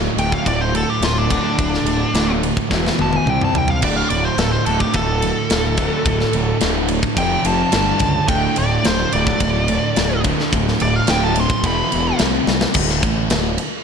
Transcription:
Already playing: overdriven electric guitar D2 A2, distorted electric guitar D2 A2 D3
0.17 fingered electric bass D1, overdriven electric guitar D2 A2 D3, lead electric guitar G5, ride
0.32 lead electric guitar F5, kick
0.46 fingered electric bass D1, overdriven electric guitar D2 A2, lead electric guitar D5, kick, ride
0.61 lead electric guitar C5
0.75 overdriven electric guitar D2 A2, lead electric guitar A4, ride
0.90 lead electric guitar G4
1.01 fingered electric bass D1, overdriven electric guitar D2 A2, lead electric guitar F4, snare, ride
1.18 lead electric guitar D4
1.30 overdriven electric guitar D2 A2 D3, lead electric guitar D4, kick, ride
1.58 fingered electric bass D1, overdriven electric guitar D2 A2, kick, ride
1.62 distorted electric guitar D3
1.74 snare
1.85 fingered electric bass D1, overdriven electric guitar D2 A2, ride
2.14 fingered electric bass D1, overdriven electric guitar D2 A2 D3, snare, ride
2.42 overdriven electric guitar D2 A2, ride
2.57 kick
2.69 fingered electric bass E1, overdriven electric guitar E2 B2 E3, kick, snare
2.74 distorted electric guitar E3
2.87 snare
2.97 fingered electric bass E1, overdriven electric guitar E2 B2 E3, high tom
3.02 lead electric guitar A5
3.13 lead electric guitar G#5, high tom
3.26 fingered electric bass C2, overdriven electric guitar C3 G3 C4, lead electric guitar G5, mid tom
3.41 lead electric guitar A5, mid tom
3.53 fingered electric bass C2, overdriven electric guitar C3 G3, floor tom
3.58 lead electric guitar G5
3.68 lead electric guitar F5, floor tom
3.81 fingered electric bass D1, overdriven electric guitar D2 A2 D3, lead electric guitar D5, kick, crash
3.96 lead electric guitar F5
4.10 fingered electric bass D1, overdriven electric guitar D2 A2, lead electric guitar D5, ride
4.25 lead electric guitar C5
4.38 fingered electric bass D1, overdriven electric guitar D2 A2, lead electric guitar A4, snare, ride
4.52 lead electric guitar C5
4.66 fingered electric bass D1, overdriven electric guitar D2 A2 D3, lead electric guitar A4, ride
4.80 lead electric guitar G4, kick
4.93 fingered electric bass D1, overdriven electric guitar D2 A2, lead electric guitar A4, kick, ride
5.22 overdriven electric guitar D2 A2, ride
5.50 fingered electric bass D1, overdriven electric guitar D2 A2, snare, ride
5.77 overdriven electric guitar D2 A2 D3, kick, ride
6.05 fingered electric bass D1, overdriven electric guitar D2 A2, kick, ride
6.10 distorted electric guitar D3
6.20 snare
6.33 fingered electric bass D1, overdriven electric guitar D2 A2, ride
6.61 fingered electric bass D1, overdriven electric guitar D2 A2 D3, snare, ride
6.88 overdriven electric guitar D2 A2, ride
7.03 kick
7.17 fingered electric bass F1, overdriven electric guitar F2 C3 F3, lead electric guitar G5, kick, ride
7.44 fingered electric bass F1, overdriven electric guitar F2 C3 F3, lead electric guitar A5, ride
7.72 fingered electric bass G1, overdriven electric guitar G2 D3 G3, snare, ride
7.77 distorted electric guitar G3
7.99 fingered electric bass C#2, overdriven electric guitar G2 D3, kick, ride
8.28 fingered electric bass D1, overdriven electric guitar D2 A2 D3, lead electric guitar G5, kick, ride
8.56 fingered electric bass D1, overdriven electric guitar D2 A2, lead electric guitar D5, ride
8.84 fingered electric bass D1, overdriven electric guitar D2 A2, lead electric guitar C5, snare, ride
9.12 fingered electric bass D1, overdriven electric guitar D2 A2 D3, lead electric guitar D5, ride
9.27 kick
9.40 fingered electric bass D1, overdriven electric guitar D2 A2, kick, ride
9.68 overdriven electric guitar D2 A2, ride
9.96 fingered electric bass D1, overdriven electric guitar D2 A2, snare, ride
10.24 overdriven electric guitar D2 A2 D3, kick, ride
10.40 snare
10.53 fingered electric bass D1, overdriven electric guitar D2 A2, distorted electric guitar D3, kick, ride
10.68 snare
10.80 fingered electric bass D1, overdriven electric guitar D2 A2, lead electric guitar D5, ride
10.96 lead electric guitar F5
11.07 fingered electric bass D1, overdriven electric guitar D2 A2 D3, lead electric guitar G5, snare, ride
11.24 lead electric guitar A5
11.36 overdriven electric guitar D2 A2, lead electric guitar C6, ride
11.50 kick
11.63 fingered electric bass E1, overdriven electric guitar E2 B2 E3, lead electric guitar B5, kick, ride
11.92 fingered electric bass E1, overdriven electric guitar E2 B2 E3, ride
12.19 fingered electric bass C2, overdriven electric guitar C3 G3 C4, snare, ride
12.47 fingered electric bass C2, overdriven electric guitar C3 G3, snare
12.61 snare
12.74 fingered electric bass D1, overdriven electric guitar D2, kick, crash
12.90 snare
13.03 fingered electric bass A1, overdriven electric guitar A2, kick, ride
13.30 fingered electric bass D1, overdriven electric guitar D2, snare, ride
13.58 ride

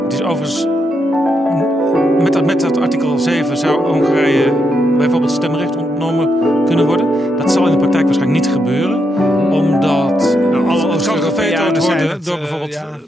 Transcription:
Already playing: grand piano A2 G3 B3 B4, vibraphone D4 D5
0.56 vibraphone E4 E5
0.91 vibraphone C#4 C#5
1.13 grand piano F#5 A5
1.26 grand piano E5 G5
1.46 grand piano C#5 E5
1.60 grand piano A4 C#5
1.80 grand piano G4 B4
1.93 grand piano D3 E3 F#4 G4, vibraphone C#4 C#5
2.62 vibraphone B3 B4
2.83 vibraphone C#4 C#5
2.97 vibraphone B3 B4
3.33 vibraphone D4 D5
3.64 grand piano E3 D4 F#4
3.68 grand piano A4
3.85 vibraphone C#4 C#5
3.99 grand piano D3 E3 F#4
4.03 grand piano G4
4.35 grand piano B2 D3 B3
4.39 grand piano G#4
4.46 grand piano A4
4.72 vibraphone B3 B4
5.23 vibraphone D4 D5
6.09 vibraphone E4 E5
6.41 grand piano B2 B3 D4 A4, vibraphone D4 D5
6.75 grand piano B2 B3 D4 A4
7.44 grand piano G2 G3 F#4, vibraphone C#4 C#5
7.49 grand piano B4
8.17 vibraphone B3 B4
8.35 vibraphone C#4 C#5
8.49 vibraphone B3 B4
8.85 vibraphone D4 D5
9.17 grand piano G2 G3 F#4
9.21 grand piano D5
9.39 vibraphone C#4 C#5
9.73 grand piano E5 G5
9.88 grand piano C#5 E5
10.08 grand piano B4 D5
10.20 grand piano A2 G3 B3, vibraphone B3 B4
10.25 grand piano B4
10.77 vibraphone D4 D5
11.59 vibraphone E4 E5
11.94 vibraphone C#4 C#5

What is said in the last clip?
Het is overigens, met dat, met dat artikel 7 zou Hongarije bijvoorbeeld stemrecht ontnomen kunnen worden. Dat zal in de praktijk waarschijnlijk niet gebeuren. Mhm. Omdat Nou, alle het kan worden het, door eh, bijvoorbeeld ja.